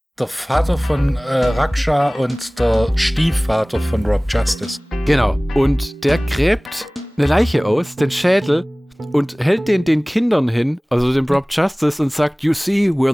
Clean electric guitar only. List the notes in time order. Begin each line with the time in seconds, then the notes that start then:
0.83 B3 E4 G4
1.42 B3 E4 G4
2.00 B3 E4 G4
2.58 B3 E4 G4
3.17 C4 F4 G4
3.75 C4 F4 G4
4.33 C4 F4 G4
4.91 C4 F4 G4
5.50 B3 D4 G4
6.08 B3 D4 G4
6.66 B3 D4 G4
7.24 B3 D4 G4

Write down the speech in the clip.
der Vater von äh, Raksha und der Stiefvater von Rob Justice. Genau. Und der gräbt eine Leiche aus, den Schädel, und hält den den Kindern hin, also dem Rob Justice, und sagt, You see, we're